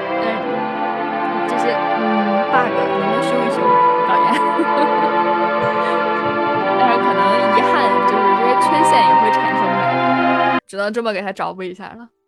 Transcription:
Already playing: C2 C3 E3 G3 E4 G4 C5 E5 F5
0.11 C4
0.44 D2 D3 F3 D4 F4 A4 B4 G5
0.79 D4
0.99 A4
1.15 F4
1.50 A4 D5
1.84 D5
2.19 F5
2.53 E1 E2 E3 G3 C#4 E4 B4 C#5
2.87 E4
3.03 C#5
3.21 E4 C#5
3.54 D2 D3 F3 F4 A4 B4 D5 B5
3.90 D4
4.05 A4
4.24 F4
4.57 B4 F5 A5
4.93 D5
5.07 A4
5.26 F5
5.58 F4 B4
5.94 D4
6.08 A4
6.28 A3
6.60 B1 B2 G3 G4 B5
6.97 D4
7.12 D5
7.31 G4
7.61 B4 F5
7.97 D5
8.12 G4
8.29 G5
8.62 C2 C3 C4 D#4 C5 D#5 A#5
8.99 C4
9.15 C5
9.33 G4 D#5
9.67 C3 F4 F5 G#5
10.02 C4
10.18 D#5
10.35 F4

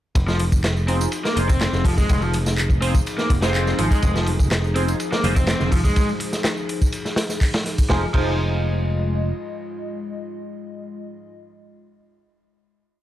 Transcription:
0.15 F1 F3 D#4 G#4, kick, ride, tambourine
0.28 F3, snare, tambourine
0.40 open hi-hat, ride
0.52 kick, tambourine
0.64 snare, clap, ride, tambourine
0.77 tambourine
0.88 C4 D#4 F4 G#4 C5, open hi-hat, ride
1.01 ride, tambourine
1.12 ride, tambourine
1.25 A#3, snare, tambourine
1.36 F1 D#4 F4 G#4 C5, open hi-hat, ride
1.49 C4, kick, open hi-hat, tambourine
1.61 snare, clap, ride, tambourine
1.73 F1, snare, tambourine
1.85 F3, kick, open hi-hat
1.98 G#3, kick, tambourine
2.09 F1, kick, ride, tambourine
2.21 F3, tambourine
2.33 open hi-hat, ride
2.46 snare, tambourine
2.58 clap, ride, tambourine
2.70 kick, tambourine
2.82 C4 D#4 F4 G#4 C5, open hi-hat, ride
2.95 kick, tambourine
3.06 ride, tambourine
3.18 A#3, snare, tambourine
3.30 F1, kick, open hi-hat, ride
3.42 C4 D#4 F4 G#4 C5, snare, tambourine
3.54 D#4 F4 G#4 C5, clap, ride, tambourine
3.67 snare, tambourine
3.78 G#1 F3 D#4 F4 G#4 C5, open hi-hat, ride
3.91 G#3, kick, open hi-hat, tambourine
4.02 F1, kick, ride, tambourine
4.15 F3, snare, tambourine
4.26 open hi-hat, ride, high conga
4.39 kick, tambourine, low conga
4.51 snare, clap, ride, tambourine
4.64 tambourine
4.75 C4 D#4 F4 G#4 C5, open hi-hat, ride, high bongo
4.88 ride, tambourine
5.00 ride, tambourine
5.12 A#3, snare, tambourine
5.23 F1 D#4 F4 G#4 C5, open hi-hat, ride, high conga, low conga
5.36 C4, kick, open hi-hat, tambourine, high bongo, high conga
5.47 snare, clap, ride, tambourine
5.59 F1, snare, tambourine, high conga, low conga
5.72 F3, kick, open hi-hat
5.84 G#3, kick, tambourine, high bongo
5.96 kick, ride, tambourine
6.09 tambourine
6.20 open hi-hat, ride
6.33 snare, tambourine
6.44 snare, clap, ride, tambourine
6.57 tambourine
6.69 open hi-hat, ride
6.82 kick, tambourine
6.92 ride, tambourine
7.05 snare, tambourine
7.16 snare, open hi-hat, ride
7.29 snare, tambourine
7.41 kick, clap, open hi-hat, tambourine
7.54 snare, ride, tambourine
7.66 snare, open hi-hat
7.78 kick, open hi-hat, tambourine
7.90 F1 F3 G#3 D#4 F4 G#4 C5 D#5, kick, snare
8.14 F1 F3 D#4 F4 G#4 C5, kick, crash

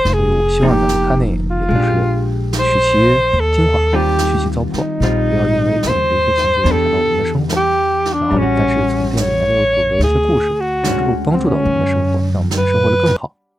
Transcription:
Already playing: C5
0.05 F1, brush sweep, snare
0.14 G#4
0.63 F3 A#3 D#4
0.68 G4
0.89 snare, hi-hat pedal
1.51 F4
1.69 A#1 G#3, brush sweep
1.75 D4
1.80 G4
2.53 snare, hi-hat pedal
2.59 C5
3.33 D#2, brush sweep
3.40 A4
3.93 D#3 G3 C4 F4 G4
4.18 snare, hi-hat pedal
4.73 muted upright bass stroke, snare
4.80 D#4
5.00 A#1 G3 C4, brush sweep, snare
5.04 F4
5.83 D#2, snare, hi-hat pedal
5.89 C5
6.38 snare
6.64 E2 E3 B3 D4, brush sweep, snare
6.69 G4 A4
7.49 snare, hi-hat pedal
7.56 G4
8.05 snare
8.13 D4
8.31 A1 G3, brush sweep
8.37 C#4
8.42 F#4
9.17 snare, hi-hat pedal
9.21 C#5
9.99 D2, brush sweep, snare
10.04 G#4
10.60 F#4
10.84 D3 G#3 C#4, snare, hi-hat pedal
10.89 F#4
11.34 C4
11.46 C#4
11.65 F#2, brush sweep
12.51 snare, hi-hat pedal
12.58 B4
13.06 snare

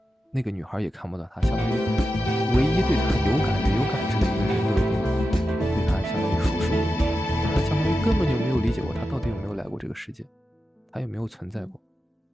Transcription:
1.43 A1 C3 G3 A3 E4 G4 C5 G5, muted clean electric guitar stroke, kick, closed hi-hat, muted conga, low conga
1.58 G4 C5 F#5, closed hi-hat, muted conga
1.70 A3 E4 G4 B4 C5 E5, open hi-hat, high conga
1.78 C5
1.86 A2, muted clean electric guitar stroke, closed hi-hat, high conga
1.98 muted clean electric guitar stroke, kick, snare, closed hi-hat
2.14 A1, muted clean electric guitar stroke, closed hi-hat, high conga
2.26 A2 G4 C5 F#5, open hi-hat, low conga
2.41 muted clean electric guitar stroke, closed hi-hat
2.53 A1 A3 E4 G4 C5 E5, kick, closed hi-hat
2.70 muted clean electric guitar stroke, closed hi-hat
2.82 C2, muted clean electric guitar stroke, open hi-hat
2.97 A3 E4 G4 B4 C5 E5, closed hi-hat, high conga
3.09 D2, kick, snare, closed hi-hat
3.25 G4 C5 E5, closed hi-hat
3.37 G1 G4 C5 F#5, open hi-hat, low conga
3.53 muted clean electric guitar stroke, closed hi-hat, high conga
3.65 A1, muted clean electric guitar stroke, kick, closed hi-hat, low conga
3.81 G4 C5 F#5, closed hi-hat, muted conga
3.93 G4 C5 E5, open hi-hat, high conga
4.08 A2, closed hi-hat, high conga
4.20 A3 E4 G4 C5, muted clean electric guitar stroke, kick, snare, closed hi-hat, muted conga
4.36 A1, muted clean electric guitar stroke, closed hi-hat, muted conga, high conga
4.49 A2 G4 C5 F#5, open hi-hat, low conga
4.64 A3 E4 G4 C5, muted clean electric guitar stroke, closed hi-hat
4.76 A1 A3 E4 G4 C5 E5, kick, closed hi-hat, muted conga
4.92 muted clean electric guitar stroke, closed hi-hat
5.03 C2 A3 E4 G4 C5, muted clean electric guitar stroke, open hi-hat
5.19 G4 C5 E5, closed hi-hat, high conga
5.32 E2, muted clean electric guitar stroke, kick, snare, closed hi-hat, muted conga
5.47 A3 E4 G4 C5 E5, closed hi-hat
5.60 E1 D3 E3 B3 E4 A4 D5 E5 A5, open hi-hat, low conga
5.76 muted clean electric guitar stroke, closed hi-hat, high conga
5.88 muted clean electric guitar stroke, kick, closed hi-hat, low conga
6.04 E4 A4 E5, closed hi-hat
6.16 E3 E4 A4 C5 D5, open hi-hat, high conga
6.24 D5
6.31 E2, muted clean electric guitar stroke, closed hi-hat, high conga
6.44 muted clean electric guitar stroke, kick, snare, closed hi-hat, muted conga
6.60 E1, muted clean electric guitar stroke, closed hi-hat, muted conga, high conga
6.72 E2 E4 A4 E5, open hi-hat, low conga
6.87 muted clean electric guitar stroke, closed hi-hat
6.99 E2 E3 E4 A4 D5, kick, closed hi-hat, muted conga
7.16 muted clean electric guitar stroke, closed hi-hat, muted conga
7.28 E1, muted clean electric guitar stroke, open hi-hat
7.43 E3 E4 A4 D5, closed hi-hat, high conga
7.56 G1, muted clean electric guitar stroke, kick, snare, closed hi-hat, muted conga
7.71 E4 A4 D5, closed hi-hat
7.84 F#1 E4 A4 E5, open hi-hat, low conga
8.00 closed hi-hat, high conga
8.11 E1, muted clean electric guitar stroke, kick, high tom, low conga
8.27 E4 A4 E5, high tom, muted conga
8.39 E4 A4 D5, high tom, high conga
8.55 E2, high tom, high conga
8.67 E3 E4 A4 B4, muted clean electric guitar stroke, kick
8.83 E1, muted clean electric guitar stroke, mid tom, muted conga, high conga
8.94 E2 E4 A4 E5, low conga
9.11 E3 E4 A4 D5, muted clean electric guitar stroke
9.23 E1 E3 E4 A4 D5, kick, mid tom, muted conga
9.38 muted clean electric guitar stroke, mid tom, muted conga
9.50 G1 E3 E4 A4 D5, muted clean electric guitar stroke, mid tom
9.66 E4 A4 D5, mid tom, high conga
9.79 A1, kick, muted conga
9.93 E3 E4 A4 B4 D5, floor tom, muted conga
10.06 F#1 E4 A4 E5, floor tom, low conga
10.22 floor tom, high conga

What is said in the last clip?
那个女孩也看不到他，相当于唯一对他有感觉、有感知的一个人都已经对他相当于熟视无睹了。那他相当于根本就没有理解过他到底有没有来过这个世界，他有没有存在过。